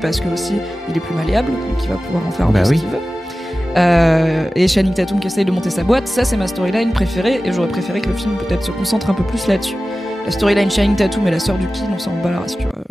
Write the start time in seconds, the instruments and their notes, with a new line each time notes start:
Already playing: viola section A3 F4, analog synth pad A3 F4 A4 D5, violin section A4 D5 F5, cello section A4
0.14 french horn section F3, analog synth pad C4 F4 A4 C5, viola section C4 F4, violin section A4 F5, taiko
0.71 cello section G4
0.99 cello section F4, violin section D6
1.27 french horn section C3, cello section A4, violin section C6, taiko
1.55 cello section E4
1.70 taiko
1.84 cello section F4
2.13 cello section G4
2.40 french horn section F3, cello section A4, violin section A5, taiko
3.54 french horn section C3, taiko
3.96 taiko
4.65 french horn section G3, analog synth pad A#3 D4 A#4 D5, viola section A#3 D4, violin section A#4 G5, taiko
5.51 violin section D6
5.79 cello section G4, violin section C6, taiko
6.22 taiko
6.36 violin section A#5
6.65 violin section A5
6.79 violin section A#5
6.92 cello section A#4, violin section G5, taiko
7.21 cello section A4
7.49 cello section A#4
7.78 cello section G4, violin section E6
8.06 cello section A#4, violin section D6, taiko
8.49 taiko
8.62 violin section C6
8.91 violin section A#5
9.07 violin section C6
9.18 french horn section A3, analog synth pad C4 E4 A4 C5, viola section C4 E4, violin section A4 C5 A5, cello section A4, taiko
9.48 cello section G4
9.76 cello section A4
10.06 violin section A5
10.33 cello section E4, violin section G5, taiko
10.62 cello section F4
10.76 taiko
10.90 cello section E4, violin section A5
11.46 cello section C4, violin section E5, taiko
12.03 violin section A4
12.59 taiko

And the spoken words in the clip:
parce que aussi il est plus malléable, donc il va pouvoir en faire un Bah peu oui. ce qu'il veut. Euh, et Channing Tatum qui essaye de monter sa boîte, ça c'est ma storyline préférée et j'aurais préféré que le film peut-être se concentre un peu plus là-dessus. La storyline Channing Tatum et la sœur du kid, on s'en bat la race, tu vois.